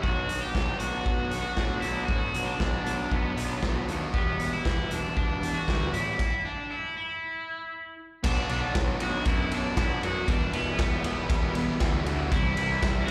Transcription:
0.03 B1 B2 F#3 B3 D4 F#4, kick
0.28 B3 D4 F#4, closed hi-hat
0.41 G4
0.53 B1 B2 F#3 B3 D4 F#4, kick, snare
0.79 B1 F#4, closed hi-hat
1.06 B1, kick
1.31 B3 D4 F#4, closed hi-hat
1.42 F#4
1.57 A2 F#3 B3 D4, kick, snare
1.61 F#4
1.81 B1 E4 F#4, closed hi-hat
1.85 B3 D4
2.06 A2 B2 F#4, kick
2.10 F#3 B3 D4 F#4
2.34 B1 B3 D4 F#4, closed hi-hat
2.46 D4
2.60 B1 B2 F#3 B3 D4 F#4, kick, snare
2.85 B1 D4, closed hi-hat
3.10 B1 B3, kick
3.37 B1 B3 D4 F#4, closed hi-hat
3.61 B1 F#3 B3 D4 F#4, kick, snare
3.87 D#2 B3 D4 F#4, closed hi-hat
4.13 E1 E2 B2 E3 G3 B3 G4, kick
4.39 E3 G3 B3 G4, closed hi-hat
4.53 E4
4.64 E1 E2 B2 E3 G3 B3 G4, kick, snare
4.91 E1 D4, closed hi-hat
5.17 E1 D4, kick
5.42 E3 G3 B3 G4, closed hi-hat
5.55 F#4
5.67 D2 E3 G3 B3 G4, kick, snare
5.93 A1 E3 G3 B3 E4 G4, closed hi-hat
6.19 kick, crash
6.45 D4
6.71 E4
6.97 E4
8.23 B1 B2 F#3 B3 D4 F#4, kick, crash
8.49 B1 B2 F#3 B3 D4 F#4, ride
8.74 B1 B2 F#3 B3 D4 F#4, kick, snare, ride
9.00 B1 B2 F#3 B3 D4 F#4, ride
9.25 F#2 B2 F#3 B3 D4 E4 F#4, kick, ride
9.51 B2 F#3 B3 D4 F#4, ride
9.77 B1 B2 F#3 B3 D4 E4 F#4, kick, snare, ride
10.03 F#2 B2 F#3 B3 D4 F#4, ride
10.28 E1 E2 B2 E3 G3 B3 D4 E4, kick, ride
10.53 E1 E2 B2 E3 G3 B3 E4, ride
10.79 E1 E2 B2 E3 G3 B3 E4, kick, snare, ride
11.04 E1 E2 B2 E3 G3 B3 E4, ride
11.29 E1 E2 B2 E3 G3 B3 E4, kick, ride
11.55 E2 B2 E3 G3 B3 E4, ride
11.80 D2 E2 B2 E3 G3 B3 E4, kick, snare, ride
12.05 D2 E2 B2 E3 G3 B3 E4, ride
12.31 C2 C3 E3 G3 C4 E4, kick, ride
12.57 C2 C3 E3 G3 C4 E4, ride
12.81 C2 C3 E3 G3 C4 E4, kick, snare, ride
13.02 E4
13.06 F#4

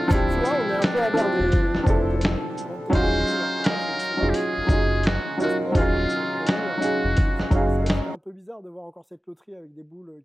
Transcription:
Already playing: F3 C4 D4 E4 F4 G4 A4
0.08 D1 F3 C4 D4, kick, closed hi-hat
0.12 E4 G4
0.45 shaker
0.82 D4, snare, closed hi-hat
1.14 F3 C4 D4, closed hi-hat, shaker
1.19 E4 G4
1.40 E1
1.52 kick, closed hi-hat
1.75 F1, snare
1.84 F1 F3 C4 D4, kick, shaker
1.88 E4 A4
2.21 snare, closed hi-hat
2.57 shaker
2.89 D#1 F#3 C#4 D#4, kick, closed hi-hat
2.94 F4 F#4 C5
3.02 G#4
3.27 shaker
3.64 A#4, snare, closed hi-hat
3.99 closed hi-hat, shaker
4.17 F#3 C#4 D#4
4.22 F1 F4 G#4
4.30 G4
4.34 G#4, closed hi-hat
4.57 F#1
4.66 F#1 F#3 C#4 D#4, kick, shaker
4.71 F4 G#4
5.03 F#4, snare, closed hi-hat
5.38 F#3 C#4 D#4, shaker
5.42 F4 F#4 A#4
5.72 D#1 F#3 C#4 D#4, kick, closed hi-hat
5.77 F4 G#4
6.09 shaker
6.46 F#4, snare, closed hi-hat
6.78 F#3 C#4 D#4
6.82 G#4 F5, closed hi-hat, shaker
7.04 F1
7.17 kick, closed hi-hat
7.39 F#1, snare
7.50 F#1 F#3 C#4 D#4, kick, closed hi-hat, shaker
7.55 G#4 F5
7.86 snare, closed hi-hat

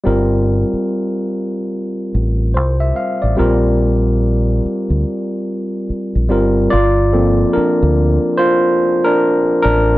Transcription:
0.04 G1 G3 C4 F4 A#4
0.73 muted fingered electric bass stroke
2.15 A1
2.54 C2 C5
2.80 E5
2.96 F5
3.22 A1 D5
3.37 A#1 G3 C4 F4 A#4
4.65 muted fingered electric bass stroke
4.90 D2
5.90 muted fingered electric bass stroke
6.15 A#1
6.29 G1 G3 C4 F4 A#4
6.70 G1 F4 D5
7.13 F3 A#3 C4 A4
7.53 D4 A#4, muted fingered electric bass stroke
7.83 D2
8.38 F4 C5
9.04 D4 A#4
9.63 A1 D4 A#4

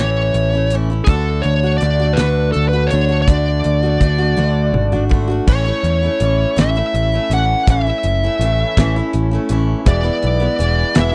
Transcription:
Already playing: A1 A2 C#5
0.00 E3 A3 C#4 E4
0.34 A1, closed hi-hat
0.53 A3 C#4 E4
0.70 E3 A3 C#4, closed hi-hat
0.75 E4
0.90 A3 C#4 E4
1.04 D2 D3 A4, kick, closed hi-hat
1.09 A3 D4 F#4
1.42 D2 C#5, closed hi-hat
1.63 A3 D4 F#4
1.78 D5, closed hi-hat
1.82 D2 D3 A3 D4 F#4
2.00 A3 D4 F#4
2.13 B4, closed hi-hat
2.17 D2 D3 A3 D4 F#4, snare
2.52 D2 A4, closed hi-hat
2.69 B4
2.73 A3 D4 F#4
2.87 D3 C#5, closed hi-hat
2.92 D2 A3 D4 F#4
3.09 A3 D4 F#4
3.22 D5
3.28 D2 D3 A3 D4 F#4, kick, closed hi-hat
3.64 D2, closed hi-hat
3.83 A3 D4 F#4
4.00 D2 D3 A3 D4 F#4, kick, closed hi-hat
4.18 A3 D4 F#4
4.37 D2 D3 A3 D4 F#4, high tom
4.73 G#1, mid tom
4.92 A3 D4 F#4, mid tom
5.09 D3 A3 D4, kick
5.13 F#4
5.28 A3 D4 F#4
5.46 A1 A2 E3 A3 C#4 E4 C#5, kick, crash
5.50 E4
5.65 A3 C#4 E4
5.83 E2, closed hi-hat
6.03 A3 C#4 E4
6.20 A1 E3 A3 C#4 E4, closed hi-hat
6.56 A1 A2 E3 A3 C#4 E4 E5, snare, closed hi-hat
6.75 A3 C#4 E4
6.94 A1, closed hi-hat
7.12 A3 C#4 E4
7.30 A1 E3 A3 C#4 E4 F#5, closed hi-hat
7.67 A1 A2 E3 A3 C#4 E4 E5, kick, closed hi-hat
7.87 A3 C#4 E4
8.03 F#1, closed hi-hat
8.24 A3 C#4 E4
8.39 A1 E3 A3, closed hi-hat
8.44 C#4 E4
8.77 A1 A2 E3 A3 C#4 E4, kick, snare, closed hi-hat
8.96 A3 C#4 E4
9.13 A1, closed hi-hat
9.31 A3 C#4 E4
9.49 A1 E3 A3 C#4 E4, closed hi-hat
9.85 E1 E2 B2 E3 G#3 B3 E4 G#4 B4 D5 E5, kick, closed hi-hat
10.03 E3 G#3 B3 E4
10.23 B1, closed hi-hat
10.40 E3 G#3 B3 E4
10.59 E1 E3 G#3 B3 E4, closed hi-hat
10.94 E1 E2 B2 E3 G#3 B3 E4 G#4 B4 E5, snare, closed hi-hat
11.00 E5

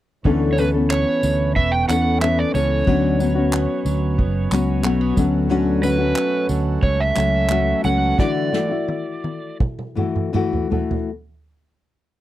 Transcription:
0.24 D2 D3 E3 A3 B3 C#4 A4 B4 C#5, kick
0.53 C#5
0.57 E3 B3 C#4 A4 B4, tambourine
0.74 B3 C#4 A4
0.91 B3 C#5, clap
1.23 D2 E3, tambourine
1.56 E1 B3 E5, kick
1.72 G5
1.88 E2 E3 B3 C#4 A4 F#5, clap, tambourine
2.21 E3 B3 C#4 A4 E5, clap
2.39 D5
2.53 C#2 E3 B3 C#4 A4 C#5, tambourine
2.86 D2 B2 D3 F#3 B3 C#4 F#4 B4, kick
3.19 F#3 B3 C#4 F#4, tambourine
3.35 B3 C#4 F#4
3.53 B3, clap
3.85 D2 F#3, tambourine
4.18 F#1 B3, kick
4.51 C#2 F#3 B3 C#4 F#4, clap, tambourine
4.83 B1 F#3 A3 B3 C#4 F#4, clap
5.01 B3
5.16 D2 F#3 A3 C#4 F#4 A4, kick, tambourine
5.49 D3 F#3 A3 C#4 F#4
5.82 F#3 A3 C#4 F#4 B4, tambourine
5.98 A3 C#4 F#4
6.16 A3, clap
6.49 D2 F#3, tambourine
6.83 C#2 A3 C#5, kick
7.00 E5
7.15 C#2 F#3 A3 C#4 F#4, clap, tambourine
7.49 F#3 A3 C#4 F#4, clap
7.83 C#2 F#3 A3 C#4 F#4 F#5, tambourine
8.17 D3 E3 A3 E4 F#4 D5, kick, snare
8.52 E3 A3 E4 F#4, snare
8.69 A3 E4 F#4
8.88 high tom
9.24 high tom
9.60 kick, mid tom
9.79 mid tom
9.95 E3 A3 E4 F#4, mid tom
10.16 mid tom
10.33 E3 A3 E4 F#4, mid tom
10.53 floor tom
10.70 E3 A3 E4 F#4, floor tom
10.91 floor tom

